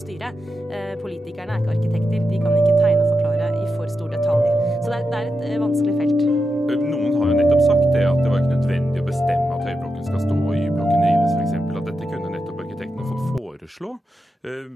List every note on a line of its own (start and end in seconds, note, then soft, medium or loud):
0.00 1.49 G2 medium
0.00 1.49 D3 medium
0.00 1.93 G3 medium
0.00 0.24 B3 medium
0.00 0.46 F#4 medium
0.00 0.70 G4 medium
0.00 2.86 A4 loud
0.00 0.46 B4 medium
0.25 1.21 B3 soft
0.47 0.95 F#4 medium
0.47 4.37 B4 medium
0.71 2.63 G4 soft
0.96 1.49 F#4 medium
1.22 2.17 B3 medium
1.48 4.40 A2 medium
1.48 4.31 C5 loud
1.69 4.39 E3 medium
1.95 4.82 G3 medium
2.18 3.11 B3 medium
2.41 2.88 E4 medium
2.41 4.05 D5 medium
2.65 3.58 G4 medium
2.90 3.35 E4 medium
3.12 4.07 B3 soft
3.36 3.82 E4 medium
3.36 4.38 E5 medium
3.59 5.55 G4 medium
3.84 4.37 E4 medium
4.08 4.38 B3 soft
4.08 4.51 D5 medium
4.32 7.22 A#2 medium
4.32 6.26 C5 medium
4.58 8.48 F3 medium
4.83 7.67 G3 medium
4.83 7.24 A#4 loud
5.07 6.04 C4 medium
5.31 5.79 D4 medium
5.56 6.51 G4 medium
5.80 6.27 D4 medium
6.05 6.98 C4 medium
6.27 6.75 D4 medium
6.27 8.87 C5 loud
6.52 8.40 G4 medium
6.76 7.25 D4 medium
6.99 8.16 C4 medium
7.21 10.10 F2 medium
7.21 8.82 D5 loud
7.46 10.11 C3 medium
7.69 11.59 G3 medium
7.94 9.80 A3 medium
8.17 9.58 C4 medium
8.17 9.78 E5 medium
8.41 9.34 G4 medium
8.64 9.09 A4 medium
8.88 10.10 C5 medium
9.10 11.53 A4 medium
9.10 10.10 F5 medium
9.35 13.25 G4 soft
9.59 10.10 C4 medium
9.59 11.05 G5 loud
9.82 10.76 A3 medium
10.06 12.99 G2 medium
10.06 13.38 E5 loud
10.31 12.99 D3 medium
10.54 12.99 E3 medium
10.77 12.75 A3 medium
10.77 11.19 F5 medium
11.05 12.47 B3 medium
11.05 13.38 G5 medium
11.26 12.21 E4 medium
11.54 11.99 A4 medium
11.75 13.38 B4 medium
12.00 13.00 A4 medium
12.00 13.00 A5 loud
12.23 13.38 E4 medium
12.48 13.38 B3 medium
12.76 13.02 A3 medium
12.97 13.38 C3 medium
12.97 13.38 B5 loud
13.22 13.38 E3 medium